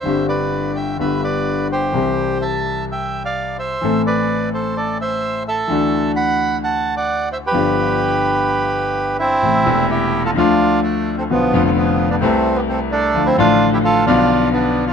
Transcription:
<<
  \new Staff \with { instrumentName = "Bandoneon" } { \time 4/4 \key g \mixolydian \tempo 4 = 129 <c'' e''>8 <b' d''>4 <e'' g''>8 <b' e''>8 <b' d''>4 <g' c''>8~ | <g' c''>4 <e'' a''>4 <e'' g''>8. <d'' f''>8. <c'' e''>8~ | <c'' e''>8 <b' d''>4 <a' c''>8 <a' d''>8 <c'' e''>4 <a' e''>8~ | <a' e''>4 <fis'' b''>4 <fis'' a''>8. <d'' fis''>8. <c'' e''>16 <g' b'>16~ |
<g' b'>2.~ <g' b'>8 <c' e'>8~ | \key a \minor <c' e'>4 <e' g'>8. <f' a'>16 <d' f'>4 <a d'>8. <a c'>16 | <f b>8. <f a>16 <f b>8. <b d'>16 <a c'>8. <g b>16 <a c'>8 <a d'>8~ | <a d'>16 <c' e'>16 <d' f'>8. <e' g'>16 <f' a'>8 <d' f'>4 <b d'>8. <d' f'>16 | }
  \new Staff \with { instrumentName = "Grand piano" } { \clef bass \time 4/4 \key g \mixolydian <g,, g, d g c' g'>2 <g,, g, d g b g'>2 | <c, c e g c' g'>1 | <a,, a, e a c' a'>1 | <d, d e a d' fis'>1 |
<g,, g, f b d' g'>1 | \key a \minor <a,, a, c e a e'>8 <e,, e, c e a e'>4. <d, d f a f'>2 | <b,, b, d f b f'>8 <f,, f, d f b f'>4. <c, c a e' b'>2 | <d, d f a f'>8 <a,, a, d f a f'>4. <b,, b, d f b f'>2 | }
>>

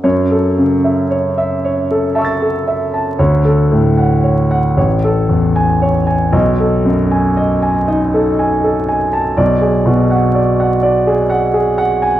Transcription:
<<
  \new Staff \with { instrumentName = "Grand piano" } { \time 6/8 \key fis \dorian \tempo 4. = 39 << { r2 <a'' cis''' e''' a'''>4 | r2. | r2. | r2. | } \\ { cis''16 a'16 cis16 e''16 cis''16 e''16 cis''16 a'16 e''16 a'16 e''16 a''16 | cis''16 a'16 a,16 fis''16 cis''16 fis''16 cis''16 a'16 e,16 gis''16 cis''16 gis''16 | dis''16 a'16 fis,16 gis''16 dis''16 gis''16 dis''16 a'16 gis''16 a'16 gis''16 a''16 | d''16 gis'16 b,16 fis''16 d''16 fis''16 d''16 gis'16 fis''16 gis'16 fis''16 gis''16 | } >> }
  \new Staff \with { instrumentName = "Grand piano" } { \clef bass \time 6/8 \key fis \dorian fis,2. | d,4. a,,4. | b,,4. dis'4. | b,,2. | }
>>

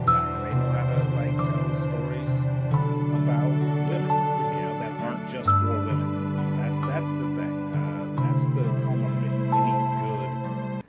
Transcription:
<<
  \new Staff \with { instrumentName = "Music box" } { \time 6/8 \key c \lydian \tempo 4. = 44 e'''4. d'''4. | b''4. a''4 r8 | e'''4. d'''4. | b''4 r8 a''4 r8 | }
  \new Staff \with { instrumentName = "String section" } { \time 6/8 \key c \lydian << { <e c''>2. | <fis a'>2. | <g b'>2. | <a c''>2. | } \\ { d'2.~ | d'2.~ | d'2. | e'2. | } >> }
  \new Staff \with { instrumentName = "Harp" } { \clef bass \time 6/8 \key c \lydian e,8 c8 d8 e4 c8 | d8 a8 fis'8 a'4 a8 | g,8 d8 b8 d'4 d8 | c8 g8 a8 e'4 g8 | }
>>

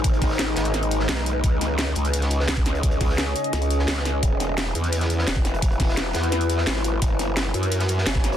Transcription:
<<
  \new Staff \with { instrumentName = "Ambient pad" } { \time 4/4 \key e \lydian \tempo 4 = 172 <gis dis' ais'>1 | <cis' gis' dis''>1~ | <cis' gis' dis''>1 | <e' b' fis''>1~ |
<e' b' fis''>1 | <fis' cis'' gis''>1 | }
  \new Staff \with { instrumentName = "Wobble bass" } { \clef bass \time 4/4 \key e \lydian r1 | r1 | r2 cis,4 r4 | r1 |
r1 | r1 | }
  \new Staff \with { instrumentName = "Wobble bass" } { \clef bass \time 4/4 \key e \lydian gis,,8 gis,,4 gis,,4. b,,4 | cis,4. cis,4. cis,4~ | cis,8 cis,4 r4. cis,4 | e,,4. e,4. e,,4~ |
e,,8 e,,4 e,4. gis,,4 | fis,,4. fis,4. fis,,4 | }
  \new DrumStaff \with { instrumentName = "Drums" } \drummode { \time 4/4 <hh bd>16 hh16 <hh hho bd sn>16 sn16 <hh sn>8 <hh sn>16 hh16 <hh sn>16 hh16 hh16 sn16 <hh sn>16 sn16 hh8 | <hh bd>8 <hh sn>8 <hh sn>8 hh16 hh16 hh16 <hh sn>16 hh16 sn16 <hh sn>16 bd16 <hh sn>16 hh16 | <hh bd>16 hh16 <hh hho bd sn>16 sn16 <hh sn>8 hh16 hh16 <hh sn>16 hh16 hh16 sn16 <hh sn>16 sn16 <hh sn>8 | <hh bd>8 <hh sn>8 <hh sn>8 hh16 hh16 hh16 <hh sn>16 hh16 sn16 <hh sn>16 bd16 <hh sn>16 hh16 |
<hh bd>16 hh16 <hh hho bd sn>16 sn16 <hh sn>8 <hh sn>16 hh16 <hh sn>16 hh16 hh16 sn16 <hh sn>16 sn16 hh8 | <hh bd>8 <hh sn>8 <hh sn>8 hh16 hh16 hh16 <hh sn>16 hh16 sn16 <hh sn>16 <bd sn>16 <hh sn>16 hh16 | }
>>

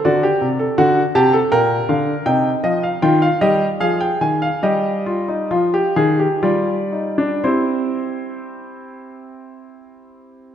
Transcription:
<<
  \new Staff \with { instrumentName = "Grand piano" } { \time 3/4 \key c \minor \tempo 4 = 72 << { d''4 fis''8 a''8 g''8 f''8 | g''8 ees''16 f''16 g''16 f''16 ees''8 f''16 g''16 aes''16 f''16 | ees''2 d''4 | <g' c''>2. | } \\ { fis'16 g'8 a'16 fis'8 g'16 a'16 bes'4 | ees'4 f'8 g'8 aes'4 | g'8 f'16 ees'16 f'16 g'16 aes'16 g'16 f'8 ees'16 d'16 | e'2. | } >> }
  \new Staff \with { instrumentName = "Grand piano" } { \clef bass \time 3/4 \key c \minor d8 c8 d8 c8 bes,8 d8 | c8 f8 ees8 g8 f8 ees8 | g4 f8 ees8 g4 | c'2. | }
>>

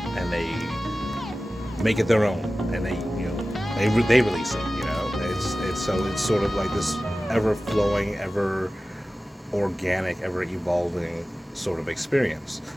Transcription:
<<
  \new Staff \with { instrumentName = "Lead electric guitar" } { \time 4/4 \key bes \minor \tempo 4 = 95 bes'4 des''4 r2 | r4. aes'4~ aes'16 bes'16 ees''8 des''8 | ees''2. r4 | des''8 r2. r8 | }
  \new Staff \with { instrumentName = "Horn section" } { \time 4/4 \key bes \minor r1 | r2 r16 <aes f' des''>16 r8 <aes f' des''>8 r8 | r2 r16 <c' bes' ees''>16 r8 <c' bes' ees''>8. r16 | <aes f' des''>8 r2. r8 | }
  \new Staff \with { instrumentName = "Tine electric piano" } { \time 4/4 \key bes \minor << { r2. <c'' aes''>16 <aes' f''>8 <f' des''>16~ | <f' des''>16 r2. r8. | r1 | r1 | } \\ { <aes c' des' f' bes'>4 r8 <aes bes des' f' bes'>8. r8 <aes c' des' f' a' bes'>8. r8 | <aes c' des' f' bes'>16 r16 <aes c' des' f' aes'>4~ <aes c' des' f' aes'>16 r2 r16 | <bes c' ees' ges' bes'>16 r16 <bes c' ees' ges' aes' bes'>4~ <bes c' ees' ges' aes' bes'>16 r2 r16 | <bes des' f' aes' des''>8 r2. r8 | } >> }
  \new Staff \with { instrumentName = "Clean electric guitar" } { \time 4/4 \key bes \minor bes16 r8 des'16 r16 ees'16 r16 f'16 des'16 r8 ees'16 des'16 r8 bes16 | bes16 r16 des'16 r8 bes16 r16 des'16 des'16 r8 bes16 r16 des'16 des'16 r16 | c'16 r16 c'16 r8 aes16 r16 bes16 r8 c'16 bes16 r8 aes16 r16 | bes8 r2. r8 | }
  \new Staff \with { instrumentName = "String section" } { \time 4/4 \key bes \minor << { r1 | <des aes f'>1 | <ees c' ges'>1 | <des aes bes des' f'>8 r2. r8 | } \\ { r1 | bes1~ | bes1 | r1 | } >> }
  \new Staff \with { instrumentName = "Double bass" } { \clef bass \time 4/4 \key bes \minor bes,,8 r16 bes,16 bes,,8 des,8 r16 bes,,16 bes,,16 bes,16 f,16 r16 aes,,16 a,,16 | bes,,8 r16 bes,,16 r8 aes,,8 bes,,8 r8 bes,,8 ces,8 | c,8 c,8 r16 c,16 r16 c16 c,8 ees,8 f,8 a,,8 | bes,,8 r2. r8 | }
>>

